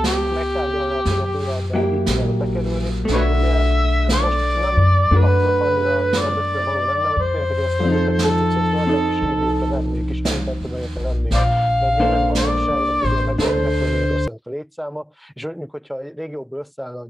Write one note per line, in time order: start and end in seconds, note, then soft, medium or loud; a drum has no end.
0.00 1.02 C#2 medium
0.00 1.05 B3 soft
0.00 1.08 E4 soft
0.00 1.11 G4 soft
0.00 brush sweep soft
0.00 snare soft
0.00 hi-hat pedal soft
0.06 1.70 G4 medium
1.05 2.03 F#2 medium
1.05 brush sweep soft
1.05 snare soft
1.73 3.05 F#3 soft
1.73 3.09 A#3 soft
1.73 3.10 E4 soft
1.73 3.10 G4 soft
2.06 3.04 A#1 medium
2.06 brush sweep soft
2.06 snare soft
2.06 hi-hat pedal soft
3.05 4.73 B1 medium
3.05 5.10 A3 soft
3.05 brush sweep soft
3.05 snare soft
3.11 5.11 D4 soft
3.11 3.20 B4 medium
3.11 3.22 C#5 medium
3.11 4.08 E5 loud
3.16 5.12 F#4 soft
4.09 brush sweep soft
4.09 snare soft
4.09 hi-hat pedal soft
4.14 5.19 D5 medium
4.77 5.09 F#2 medium
5.10 7.12 F#2 medium
5.10 7.16 A3 soft
5.10 7.17 D4 soft
5.10 7.18 F#4 soft
5.10 brush sweep soft
5.18 6.21 B4 medium
6.13 brush sweep soft
6.13 snare soft
6.13 hi-hat pedal soft
6.19 7.24 D5 medium
7.16 9.18 F2 medium
7.16 brush sweep soft
7.22 8.26 C5 medium
7.80 11.29 F3 soft
7.85 8.86 C4 soft
7.85 8.88 D#4 soft
7.92 8.89 A4 soft
8.19 brush sweep soft
8.19 snare soft
8.19 hi-hat pedal soft
8.24 9.93 A4 medium
8.87 11.30 C4 soft
8.87 11.32 D#4 soft
8.87 11.32 A4 soft
9.21 10.57 C2 medium
9.21 brush sweep soft
10.25 brush sweep soft
10.25 snare soft
10.25 hi-hat pedal soft
10.61 10.93 D#2 soft
10.96 11.28 B1 medium
11.31 12.66 A#1 medium
11.31 11.42 C5 medium
11.31 11.42 D5 medium
11.31 12.33 F5 medium
11.31 brush sweep soft
11.31 snare soft
12.00 14.28 A#3 soft
12.00 13.37 D4 soft
12.00 13.39 A4 soft
12.00 13.40 C5 soft
12.35 13.08 D5 medium
12.35 brush sweep soft
12.35 snare soft
12.35 hi-hat pedal soft
12.69 13.02 C2 soft
13.03 13.36 A1 medium
13.08 13.37 C5 medium
13.38 14.28 D2 medium
13.38 14.28 D4 soft
13.38 14.28 A4 soft
13.38 14.28 C5 soft
13.38 brush sweep soft
13.38 snare soft
13.42 14.28 C5 medium